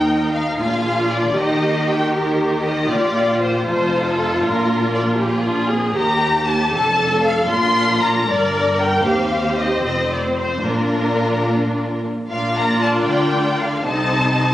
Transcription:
0.00 0.56 D#2 soft
0.00 0.56 D#4 soft
0.00 0.56 A#4 soft
0.00 0.34 G5 medium
0.33 0.58 F5 medium
0.59 1.35 A#1 soft
0.59 1.36 A#2 soft
0.59 1.36 D4 soft
0.59 1.37 F4 soft
0.59 1.37 G#4 soft
0.59 1.10 F5 medium
1.12 1.37 D5 soft
1.37 2.87 D#2 soft
1.37 2.88 D#3 soft
1.37 2.15 D#4 soft
1.37 2.87 G4 soft
1.37 2.13 G4 soft
1.37 1.89 D#5 medium
1.89 2.15 G5 medium
2.14 3.64 G4 soft
2.14 2.64 A#4 medium
2.65 2.91 D#5 medium
2.89 3.67 A#1 soft
2.89 3.67 A#2 soft
2.89 3.66 F4 soft
2.89 3.41 D5 medium
3.42 3.67 C5 medium
3.67 4.41 F1 soft
3.67 4.41 F2 soft
3.67 4.43 D#4 soft
3.67 5.16 F4 medium
3.67 4.42 A4 soft
3.67 4.17 C5 medium
4.18 4.42 A4 medium
4.43 5.96 A#1 soft
4.43 5.96 A#2 soft
4.43 5.19 D4 soft
4.43 5.19 A#4 soft
4.43 4.94 A#4 medium
4.94 5.02 D5 medium
5.19 5.45 F4 medium
5.19 5.44 G4 medium
5.19 5.96 G#4 soft
5.45 5.70 D4 medium
5.45 5.70 F4 medium
5.68 5.95 C4 soft
5.68 5.96 G#4 medium
5.94 6.71 D#2 medium
5.94 6.71 A#3 soft
5.94 6.71 G4 medium
5.94 6.74 G4 medium
5.94 6.44 A#5 medium
6.47 6.72 A5 medium
6.73 7.50 F1 medium
6.73 7.50 F2 medium
6.73 9.01 D4 medium
6.73 7.50 A4 medium
6.73 7.23 A5 medium
7.26 7.50 F5 medium
7.49 8.27 A#1 medium
7.49 8.27 A#2 medium
7.49 8.26 F4 medium
7.49 8.26 A#4 medium
7.49 8.00 C6 medium
8.02 8.27 A#5 medium
8.26 9.05 G1 medium
8.26 9.05 G2 medium
8.26 9.03 A#4 medium
8.26 9.04 A#4 medium
8.26 8.79 D5 medium
8.80 9.06 G5 medium
9.04 9.84 D#2 medium
9.04 9.83 C4 medium
9.04 9.82 G4 medium
9.04 10.64 C5 medium
9.04 9.58 F5 medium
9.59 9.83 D#5 medium
9.83 10.63 F1 soft
9.83 10.63 F2 medium
9.83 10.63 C4 soft
9.83 10.65 C4 medium
9.83 10.10 D#5 medium
10.12 10.20 D5 medium
10.39 10.65 C5 medium
10.64 12.08 A#1 soft
10.64 12.08 A#2 soft
10.64 12.05 D4 soft
10.64 11.86 D4 soft
10.64 12.08 F4 soft
10.64 12.02 A#4 medium
12.29 13.03 A#1 soft
12.29 13.04 A#2 soft
12.29 13.82 D4 medium
12.29 13.82 F4 soft
12.29 13.82 A#4 soft
12.29 13.82 D5 medium
12.29 12.54 F5 medium
12.57 12.82 A#5 medium
12.81 12.89 A5 medium
13.07 13.85 D2 soft
13.07 13.86 D3 soft
13.07 13.58 G5 medium
13.59 13.85 F5 medium
13.85 14.54 C2 soft
13.85 14.54 C3 soft
13.85 14.54 C4 soft
13.85 14.54 D#4 medium
13.85 14.54 A4 soft
13.85 14.54 D#5 medium
13.85 14.54 A5 medium

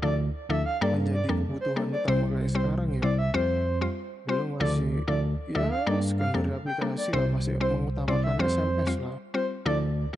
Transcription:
0.02 0.28 D2 loud
0.02 0.23 F3 medium
0.02 0.23 D4 medium
0.02 0.23 E4 medium
0.02 0.24 A4 medium
0.02 0.14 D5 medium
0.50 0.63 D2 medium
0.50 0.71 F3 medium
0.50 0.71 D4 medium
0.50 0.71 E4 medium
0.50 0.71 A4 medium
0.50 0.62 E5 medium
0.66 0.77 F5 medium
0.81 1.20 G2 loud
0.81 1.25 G3 loud
0.81 1.25 A#3 medium
0.81 1.25 D4 medium
0.81 1.25 A4 loud
0.81 0.93 D5 medium
1.13 1.25 D5 medium
1.29 1.42 F2 medium
1.29 1.50 G3 medium
1.29 1.50 A#3 medium
1.29 1.50 D4 medium
1.29 1.50 A4 medium
1.61 1.72 C5 medium
1.76 1.97 G3 medium
1.76 1.97 A#3 medium
1.76 1.97 D4 medium
1.76 1.97 A4 medium
1.92 2.04 D5 medium
2.08 2.99 C2 loud
2.08 2.29 G3 medium
2.08 2.29 C4 medium
2.08 2.29 E4 medium
2.08 2.19 C5 loud
2.08 2.29 C5 loud
2.55 2.76 G3 medium
2.55 2.76 C4 medium
2.55 2.76 E4 medium
2.55 2.67 C5 medium
2.55 2.76 C5 medium
3.02 3.28 C2 medium
3.02 3.23 G3 medium
3.02 3.23 C4 medium
3.02 3.24 E4 medium
3.02 3.24 C5 medium
3.02 3.14 D5 medium
3.18 3.30 E5 medium
3.34 3.86 F2 loud
3.34 3.78 G3 loud
3.34 3.78 C4 medium
3.34 3.78 F4 medium
3.34 3.79 C5 loud
3.34 3.78 C5 loud
3.81 4.02 G3 medium
3.81 4.02 C4 medium
3.81 4.02 F4 medium
3.81 4.03 C5 medium
4.28 4.50 G3 medium
4.28 4.50 C4 medium
4.28 4.50 F4 medium
4.28 4.40 C5 medium
4.28 4.50 C5 medium
4.60 4.99 D2 loud
4.60 4.81 F3 loud
4.60 4.81 D4 medium
4.60 4.81 E4 medium
4.60 4.81 A4 loud
4.60 4.72 D5 loud
5.07 5.34 D2 loud
5.07 5.29 F3 medium
5.07 5.29 D4 medium
5.07 5.29 E4 medium
5.07 5.29 A4 medium
5.07 5.20 D5 medium
5.55 5.68 D2 medium
5.55 5.76 F3 medium
5.55 5.76 D4 medium
5.55 5.76 E4 medium
5.55 5.76 A4 medium
5.55 5.67 E5 medium
5.71 5.83 F5 medium
5.86 6.26 G2 loud
5.86 6.30 G3 loud
5.86 6.30 A#3 medium
5.86 6.30 D4 medium
5.86 6.31 A4 loud
5.86 5.98 D5 medium
6.19 6.30 F5 medium
6.34 6.47 F2 medium
6.34 6.55 G3 medium
6.34 6.55 A#3 medium
6.34 6.55 D4 medium
6.34 6.55 A4 medium
6.66 6.77 G5 medium
6.81 7.02 G3 medium
6.81 7.02 A#3 medium
6.81 7.02 D4 medium
6.81 7.03 A4 medium
6.97 7.09 D5 medium
7.13 8.04 C2 loud
7.13 7.34 G3 medium
7.13 7.34 C4 medium
7.13 7.34 E4 medium
7.13 7.25 C5 loud
7.13 7.34 C5 loud
7.60 7.81 G3 medium
7.60 7.81 C4 medium
7.60 7.82 E4 medium
7.60 7.72 C5 medium
7.60 7.82 C5 medium
8.08 8.34 C2 medium
8.08 8.29 G3 medium
8.08 8.29 C4 medium
8.08 8.29 E4 medium
8.08 8.29 C5 medium
8.08 8.19 D5 medium
8.24 8.35 E5 medium
8.39 8.91 F2 loud
8.39 8.83 G3 loud
8.39 8.83 C4 medium
8.39 8.83 F4 medium
8.39 8.84 C5 loud
8.39 8.83 C5 loud
8.87 9.08 G3 medium
8.87 9.08 C4 medium
8.87 9.08 F4 medium
8.87 9.08 C5 medium
9.34 9.55 G3 medium
9.34 9.55 C4 medium
9.34 9.55 F4 medium
9.34 9.46 C5 medium
9.34 9.55 C5 medium
9.65 10.05 D2 loud
9.65 9.86 F3 medium
9.65 9.87 D4 medium
9.65 9.87 E4 medium
9.65 9.87 A4 loud
9.65 9.77 D5 loud
10.13 10.16 F3 medium

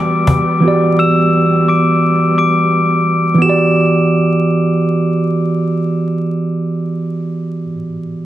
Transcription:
0.00 0.58 E3 medium
0.00 3.38 G3 medium
0.00 0.58 B3 medium
0.00 3.38 B3 medium
0.00 0.60 F#4 medium
0.00 0.60 G4 medium
0.00 0.61 D5 medium
0.00 0.59 D6 medium
0.00 0.60 D7 medium
0.27 cajon bass medium
0.60 3.33 E3 medium
0.60 3.37 B3 medium
0.60 3.38 F#4 medium
0.66 3.39 G4 medium
0.66 3.40 D5 medium
0.99 1.64 E6 medium
0.99 1.65 E7 medium
1.68 2.34 D6 medium
1.68 2.34 D7 medium
2.38 3.38 D6 medium
2.38 3.39 D7 medium
3.34 7.63 E3 medium
3.34 7.65 B3 medium
3.42 7.67 F#4 medium
3.42 7.69 G4 medium
3.42 5.47 E7 medium
3.50 7.71 D5 medium

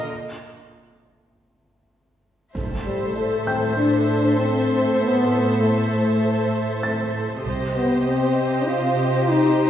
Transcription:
0.00 0.12 D6 soft
2.55 3.12 A1 soft
2.55 7.41 A2 soft
2.55 7.41 A4 soft
2.55 7.41 C5 soft
2.55 7.41 E5 soft
2.55 impact soft
2.84 3.13 G3 soft
3.15 3.77 A3 soft
3.47 5.27 G5 soft
3.47 5.27 G6 soft
3.76 4.37 D4 medium
4.38 4.99 C4 soft
5.00 5.60 B3 soft
5.61 7.14 A3 soft
6.83 8.63 A6 soft
7.44 8.02 C2 soft
7.44 9.69 C3 soft
7.44 9.69 G4 soft
7.44 9.69 C5 soft
7.44 9.69 D#5 soft
7.76 8.04 B3 soft
8.07 8.68 C4 soft
8.67 9.28 F4 medium
9.29 9.69 D#4 soft

